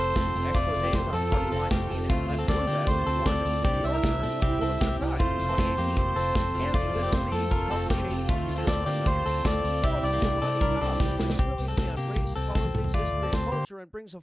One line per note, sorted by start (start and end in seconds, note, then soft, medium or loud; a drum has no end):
0.00 0.13 F1 medium
0.00 0.54 F3 medium
0.00 0.15 A3 medium
0.00 0.16 C4 medium
0.00 0.17 F4 medium
0.00 0.15 A4 medium
0.00 0.17 A4 medium
0.00 0.57 C5 loud
0.15 0.32 F1 loud
0.15 0.35 A3 medium
0.15 0.35 C4 medium
0.15 0.53 C4 medium
0.15 0.35 F4 medium
0.15 0.53 A4 medium
0.15 0.34 A4 medium
0.15 kick loud
0.15 snare loud
0.15 closed hi-hat medium
0.35 0.51 F1 loud
0.35 0.54 C4 medium
0.35 0.54 F4 medium
0.35 0.55 A4 medium
0.35 open hi-hat medium
0.54 0.71 F1 loud
0.54 1.32 F3 medium
0.54 0.93 A3 medium
0.54 0.82 A3 medium
0.54 0.94 C4 medium
0.54 0.82 F4 medium
0.54 0.95 F4 medium
0.54 0.95 A4 medium
0.54 0.95 D5 loud
0.54 kick loud
0.54 closed hi-hat medium
0.74 0.90 F1 medium
0.74 open hi-hat medium
0.83 1.11 A#3 medium
0.83 1.11 G4 medium
0.93 1.09 F1 medium
0.93 1.13 A3 medium
0.93 1.13 C4 medium
0.93 1.13 F4 medium
0.93 1.11 A4 medium
0.93 1.14 C5 medium
0.93 kick loud
0.93 snare loud
0.93 closed hi-hat medium
1.13 1.29 F2 medium
1.13 1.33 C4 medium
1.13 1.32 C4 soft
1.13 1.32 F4 soft
1.13 1.32 A4 medium
1.13 1.67 A4 medium
1.13 open hi-hat medium
1.32 1.48 F1 medium
1.32 1.71 F3 medium
1.32 1.68 A3 medium
1.32 1.71 C4 medium
1.32 1.52 F4 medium
1.32 1.70 F4 medium
1.32 1.71 A4 medium
1.32 1.51 A#4 medium
1.32 kick loud
1.32 closed hi-hat medium
1.52 1.68 F1 loud
1.52 1.71 C4 medium
1.52 1.71 A4 medium
1.52 open hi-hat medium
1.70 1.87 F1 medium
1.70 1.90 A3 medium
1.70 1.90 C4 medium
1.70 2.08 C4 medium
1.70 1.89 F4 medium
1.70 2.07 G4 medium
1.70 1.88 A4 medium
1.70 kick loud
1.70 snare loud
1.70 closed hi-hat medium
1.90 2.11 F1 medium
1.90 2.09 C4 medium
1.90 2.09 F4 soft
1.90 2.09 A4 medium
1.90 open hi-hat medium
2.09 2.26 D2 medium
2.09 2.47 D3 medium
2.09 2.47 A3 medium
2.09 2.37 A3 medium
2.09 2.49 C4 medium
2.09 2.37 F4 medium
2.09 2.49 F4 medium
2.09 kick loud
2.09 closed hi-hat medium
2.29 2.45 D2 medium
2.29 open hi-hat medium
2.39 2.48 C4 medium
2.39 2.47 A4 medium
2.47 2.64 D2 medium
2.47 2.67 D3 medium
2.47 2.68 A3 medium
2.47 2.68 C4 medium
2.47 2.67 C4 medium
2.47 2.66 F4 medium
2.47 2.67 A4 medium
2.47 2.88 D5 loud
2.47 kick loud
2.47 snare loud
2.47 closed hi-hat medium
2.67 2.84 D3 medium
2.67 2.87 A3 soft
2.67 3.04 A#3 medium
2.67 2.87 C4 soft
2.67 2.87 F4 soft
2.67 3.04 G4 medium
2.67 open hi-hat medium
2.87 3.03 D2 medium
2.87 3.24 D3 medium
2.87 3.25 A3 medium
2.87 3.27 C4 medium
2.87 3.27 F4 medium
2.87 3.27 C5 loud
2.87 kick loud
2.87 closed hi-hat medium
3.06 3.23 D2 medium
3.06 3.26 C4 medium
3.06 3.25 A4 medium
3.06 open hi-hat medium
3.26 3.42 D2 medium
3.26 3.45 D3 medium
3.26 3.46 A3 medium
3.26 3.63 C4 medium
3.26 3.45 C4 medium
3.26 3.44 F4 medium
3.26 3.62 A4 medium
3.26 3.63 D5 loud
3.26 kick loud
3.26 snare loud
3.26 closed hi-hat medium
3.45 3.61 D2 medium
3.45 3.65 A3 soft
3.45 3.65 C4 soft
3.45 3.65 F4 soft
3.45 open hi-hat medium
3.64 3.81 C2 loud
3.64 4.03 C3 medium
3.64 4.02 E3 medium
3.64 4.03 G3 medium
3.64 3.92 C4 medium
3.64 4.04 D4 medium
3.64 4.04 E4 medium
3.64 3.92 G4 medium
3.64 3.85 D5 loud
3.64 kick loud
3.64 closed hi-hat medium
3.84 4.00 C2 medium
3.84 4.96 E5 loud
3.84 open hi-hat medium
3.94 4.21 D4 medium
3.94 4.21 A#4 medium
4.03 4.25 C2 medium
4.03 4.23 G3 medium
4.03 4.23 D4 medium
4.03 4.22 E4 medium
4.03 kick loud
4.03 snare medium
4.03 closed hi-hat medium
4.23 4.39 C3 medium
4.23 4.42 G3 soft
4.23 4.42 C4 medium
4.23 4.42 D4 soft
4.23 4.42 E4 medium
4.23 4.42 A4 medium
4.23 open hi-hat medium
4.42 4.58 C2 loud
4.42 4.81 C3 medium
4.42 4.80 E3 medium
4.42 4.81 G3 medium
4.42 4.61 C4 medium
4.42 4.82 D4 medium
4.42 4.82 E4 loud
4.42 4.61 G4 medium
4.42 kick loud
4.42 closed hi-hat medium
4.61 4.77 C2 medium
4.61 4.80 C4 medium
4.61 4.80 A4 medium
4.61 open hi-hat medium
4.81 4.97 C2 medium
4.81 5.00 E3 medium
4.81 5.01 G3 medium
4.81 5.18 C4 medium
4.81 5.01 D4 medium
4.81 4.99 E4 medium
4.81 5.17 G4 medium
4.81 kick loud
4.81 snare loud
4.81 closed hi-hat medium
5.01 5.16 C2 medium
5.01 5.20 G3 soft
5.01 5.20 D4 soft
5.01 5.20 E4 medium
5.01 open hi-hat medium
5.19 5.36 F1 medium
5.19 5.59 F3 medium
5.19 5.47 A3 medium
5.19 5.59 A3 medium
5.19 5.60 C4 medium
5.19 5.47 F4 medium
5.19 5.61 F4 medium
5.19 5.96 C5 loud
5.19 kick loud
5.19 closed hi-hat medium
5.39 5.55 F1 medium
5.39 open hi-hat medium
5.49 5.58 C4 medium
5.49 5.58 A4 medium
5.58 5.74 F1 medium
5.58 5.78 F3 medium
5.58 5.78 A3 medium
5.58 5.78 C4 medium
5.58 5.77 C4 medium
5.58 5.76 F4 medium
5.58 5.78 A4 medium
5.58 kick loud
5.58 snare loud
5.58 closed hi-hat medium
5.77 5.94 F2 medium
5.77 5.96 A3 soft
5.77 6.15 A#3 medium
5.77 5.96 C4 medium
5.77 5.97 F4 medium
5.77 6.14 G4 medium
5.77 open hi-hat medium
5.96 6.13 F1 medium
5.96 6.35 F3 medium
5.96 6.36 A3 medium
5.96 6.37 C4 medium
5.96 6.37 F4 medium
5.96 6.77 C5 loud
5.96 kick medium
5.96 closed hi-hat medium
6.16 6.32 F1 medium
6.16 6.35 C4 medium
6.16 6.34 A4 medium
6.16 open hi-hat medium
6.35 6.51 F1 loud
6.35 6.55 F3 medium
6.35 6.55 A3 medium
6.35 6.72 C4 medium
6.35 6.54 C4 medium
6.35 6.53 F4 medium
6.35 6.72 A4 medium
6.35 kick loud
6.35 snare loud
6.35 closed hi-hat medium
6.54 6.71 F1 loud
6.54 6.73 A3 soft
6.54 6.74 C4 medium
6.54 6.74 F4 medium
6.54 open hi-hat medium
6.74 6.90 F1 medium
6.74 7.12 F3 medium
6.74 7.13 A3 medium
6.74 7.02 A3 medium
6.74 7.14 C4 medium
6.74 7.02 F4 medium
6.74 7.15 F4 medium
6.74 7.14 D5 loud
6.74 kick loud
6.74 closed hi-hat medium
6.93 7.10 F1 medium
6.93 open hi-hat medium
7.03 7.31 A#3 medium
7.03 7.30 G4 medium
7.12 7.29 F1 medium
7.12 7.32 F3 medium
7.12 7.33 A3 medium
7.12 7.32 C4 medium
7.12 7.31 F4 medium
7.12 7.33 C5 medium
7.12 kick loud
7.12 snare loud
7.12 closed hi-hat medium
7.32 7.48 F2 medium
7.32 7.50 A3 soft
7.32 7.52 C4 medium
7.32 7.51 C4 soft
7.32 7.51 F4 soft
7.32 7.51 A4 medium
7.32 7.87 A4 medium
7.32 open hi-hat medium
7.51 7.67 F1 medium
7.51 7.88 F3 medium
7.51 7.89 A3 medium
7.51 7.91 C4 medium
7.51 7.71 F4 medium
7.51 7.91 F4 medium
7.51 7.70 A#4 medium
7.51 kick loud
7.51 closed hi-hat medium
7.71 7.87 F1 loud
7.71 7.90 C4 medium
7.71 7.90 A4 medium
7.71 open hi-hat medium
7.89 8.06 F1 medium
7.89 8.09 F3 medium
7.89 8.10 A3 medium
7.89 8.27 C4 medium
7.89 8.10 C4 medium
7.89 8.08 F4 medium
7.89 8.27 G4 medium
7.89 kick loud
7.89 snare loud
7.89 closed hi-hat medium
8.09 8.30 F1 medium
8.09 8.28 A3 medium
8.09 8.28 C4 medium
8.09 8.29 F4 medium
8.09 open hi-hat medium
8.28 8.45 D2 loud
8.28 8.66 D3 medium
8.28 8.66 A3 medium
8.28 8.57 A3 medium
8.28 8.68 C4 loud
8.28 8.56 F4 medium
8.28 8.68 F4 loud
8.28 kick loud
8.28 closed hi-hat medium
8.48 8.64 D2 medium
8.48 open hi-hat medium
8.58 8.67 C4 medium
8.58 8.66 A4 medium
8.67 8.84 D2 medium
8.67 8.87 D3 medium
8.67 8.87 A3 medium
8.67 8.86 C4 medium
8.67 8.87 C4 medium
8.67 8.85 F4 medium
8.67 8.86 A4 medium
8.67 9.08 D5 medium
8.67 kick loud
8.67 snare loud
8.67 closed hi-hat medium
8.86 9.03 D3 medium
8.86 9.05 A3 soft
8.86 9.24 A#3 medium
8.86 9.05 C4 soft
8.86 9.06 F4 medium
8.86 9.23 G4 medium
8.86 open hi-hat medium
9.05 9.22 D2 medium
9.05 9.44 D3 medium
9.05 9.44 A3 medium
9.05 9.45 C4 medium
9.05 9.46 F4 medium
9.05 9.47 C5 loud
9.05 kick loud
9.05 closed hi-hat medium
9.26 9.42 D2 medium
9.26 9.44 C4 medium
9.26 9.43 A4 medium
9.26 open hi-hat medium
9.44 9.61 D2 loud
9.44 9.64 D3 medium
9.44 9.65 A3 medium
9.44 9.82 C4 medium
9.44 9.64 C4 medium
9.44 9.63 F4 medium
9.44 9.81 A4 medium
9.44 9.86 D5 loud
9.44 kick loud
9.44 snare loud
9.44 closed hi-hat medium
9.64 9.80 D2 medium
9.64 9.84 A3 soft
9.64 9.84 C4 soft
9.64 9.84 F4 soft
9.64 open hi-hat medium
9.83 10.00 C2 loud
9.83 10.23 C3 medium
9.83 10.21 E3 medium
9.83 10.22 G3 medium
9.83 10.11 C4 medium
9.83 10.23 D4 medium
9.83 10.24 E4 medium
9.83 10.11 G4 medium
9.83 10.04 E5 loud
9.83 kick loud
9.83 closed hi-hat medium
10.03 10.19 C2 medium
10.03 11.16 D5 loud
10.03 open hi-hat medium
10.13 10.41 A#3 medium
10.13 10.40 G4 medium
10.22 10.38 C2 loud
10.22 10.60 E3 medium
10.22 10.61 G3 medium
10.22 10.61 D4 medium
10.22 10.61 E4 medium
10.22 kick loud
10.22 snare medium
10.22 closed hi-hat medium
10.41 10.62 C3 medium
10.41 10.62 C4 medium
10.41 10.61 A4 medium
10.41 open hi-hat medium
10.60 10.77 C2 medium
10.60 11.00 C3 medium
10.60 10.98 E3 medium
10.60 10.98 G3 medium
10.60 11.00 D4 loud
10.60 10.81 D4 medium
10.60 11.00 E4 medium
10.60 10.81 A#4 medium
10.60 kick loud
10.60 closed hi-hat medium
10.81 10.97 C2 medium
10.81 11.00 C4 medium
10.81 11.00 A4 medium
10.81 open hi-hat medium
10.99 11.16 C2 medium
10.99 11.19 E3 medium
10.99 11.19 G3 medium
10.99 11.37 C4 medium
10.99 11.18 D4 medium
10.99 11.17 E4 medium
10.99 11.37 G4 medium
10.99 kick loud
10.99 snare medium
11.18 11.36 C2 medium
11.18 11.40 G3 soft
11.18 11.39 D4 medium
11.18 11.38 E4 medium
11.18 snare medium
11.30 snare medium
11.39 11.55 C2 medium
11.39 11.67 C4 medium
11.39 11.66 G4 medium
11.39 kick loud
11.39 closed hi-hat medium
11.58 11.74 C2 medium
11.58 open hi-hat medium
11.68 11.78 C4 soft
11.68 11.77 A4 medium
11.77 11.94 C2 medium
11.77 11.98 C4 medium
11.77 11.97 A4 medium
11.77 kick loud
11.77 snare medium
11.77 closed hi-hat medium
11.96 12.13 C3 medium
11.96 12.34 A#3 soft
11.96 12.34 G4 medium
11.96 open hi-hat medium
12.16 12.32 C2 medium
12.16 kick medium
12.16 closed hi-hat medium
12.36 12.52 C2 medium
12.36 12.55 C4 medium
12.36 12.54 A4 medium
12.36 open hi-hat medium
12.55 12.71 C2 medium
12.55 12.92 C4 medium
12.55 12.92 A4 medium
12.55 kick loud
12.55 snare soft
12.65 high tom medium
12.74 12.90 C2 medium
12.74 mid tom medium
12.84 floor tom medium
12.94 13.10 D2 medium
12.94 13.22 A3 medium
12.94 13.22 F4 medium
12.94 13.34 D5 medium
12.94 kick loud
12.94 closed hi-hat medium
13.13 13.29 D2 medium
13.23 13.32 C4 soft
13.23 13.31 A4 medium
13.32 13.49 D2 medium
13.32 13.52 C4 medium
13.32 13.52 A4 medium
13.32 13.65 C5 medium
13.32 kick loud
13.32 snare medium
13.32 closed hi-hat medium
13.52 13.65 D3 medium
13.52 13.65 A#3 medium
13.52 13.65 G4 medium